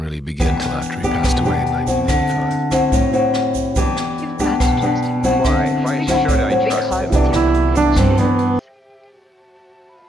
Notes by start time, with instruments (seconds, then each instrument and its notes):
0.40 nylon-string guitar E3 B3 D4 G4, kick, closed hi-hat, shaker
0.61 cross-stick, closed hi-hat, shaker
0.82 closed hi-hat, shaker
1.03 nylon-string guitar B3 D4 G4, kick, closed hi-hat, shaker
1.24 nylon-string guitar B2, kick, cross-stick, closed hi-hat, shaker
1.45 nylon-string guitar B3 D4 G4, closed hi-hat, shaker
1.66 closed hi-hat
1.87 nylon-string guitar C4 E4 F#4, kick, closed hi-hat, shaker
2.08 nylon-string guitar D3, kick, cross-stick, closed hi-hat, shaker
2.29 closed hi-hat, shaker
2.50 closed hi-hat
2.71 nylon-string guitar C4 E4 F#4, kick, cross-stick, closed hi-hat, shaker
2.92 nylon-string guitar A2, kick, closed hi-hat, shaker
3.13 nylon-string guitar C4 E4 F#4, closed hi-hat, shaker
3.34 cross-stick, closed hi-hat
3.55 kick, closed hi-hat, shaker
3.76 nylon-string guitar E3 B3 D4 G4, kick, closed hi-hat, shaker
3.97 cross-stick, closed hi-hat, shaker
4.18 closed hi-hat
4.39 nylon-string guitar B3 D4 G4, kick, closed hi-hat, shaker
4.60 nylon-string guitar B2, kick, cross-stick, closed hi-hat, shaker
4.81 nylon-string guitar B3 D4 G4, closed hi-hat, shaker
5.02 closed hi-hat
5.23 nylon-string guitar C4 E4 F#4, kick, closed hi-hat, shaker
5.45 nylon-string guitar D3, kick, cross-stick, closed hi-hat, shaker
5.66 closed hi-hat, shaker
5.86 closed hi-hat, shaker
6.08 nylon-string guitar C4 E4 F#4, kick, cross-stick, shaker
6.28 nylon-string guitar A2, kick, closed hi-hat, shaker
6.50 nylon-string guitar C4 E4 F#4, closed hi-hat, shaker
6.70 cross-stick, closed hi-hat, shaker
6.91 kick, closed hi-hat, shaker
7.09 upright bass C2, grand piano E4 G4, kick, closed hi-hat, shaker
7.13 nylon-string guitar C3 E3 B3 D4, grand piano B4 D5
7.33 upright bass C2, tenor saxophone E4, cross-stick, closed hi-hat, shaker
7.54 closed hi-hat
7.75 nylon-string guitar E3 B3 D4, tenor saxophone D4, kick, closed hi-hat, shaker
7.96 upright bass G2, nylon-string guitar G2, tenor saxophone C4, kick, cross-stick, closed hi-hat, shaker
8.17 nylon-string guitar E3 B3 D4, tenor saxophone B3, closed hi-hat, shaker
8.39 closed hi-hat